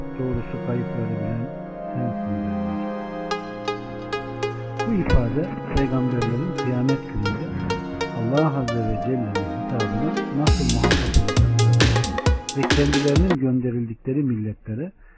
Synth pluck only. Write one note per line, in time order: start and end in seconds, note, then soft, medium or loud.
3.31 3.52 G#4 loud
3.68 3.94 G#4 medium
4.13 4.33 G#4 medium
4.43 4.64 G#4 medium
4.79 5.00 G#4 medium
5.10 5.26 B4 medium
5.77 6.06 G#4 medium
6.22 6.43 G#4 medium
6.58 6.79 G#4 medium
6.89 7.10 A#4 medium
7.26 7.52 A#4 medium
7.70 7.91 A#4 medium
8.01 8.22 A#4 medium
8.37 8.58 A#4 medium
8.68 8.84 D5 medium
9.35 9.65 A#4 medium
9.80 10.01 G#4 medium
10.17 10.37 G4 medium
10.47 10.68 G#4 loud
10.84 11.10 G#4 loud
11.29 11.49 G#4 medium
11.59 11.80 G#4 loud
11.96 12.16 G#4 medium
12.26 12.42 B4 medium
12.93 13.23 G#4 medium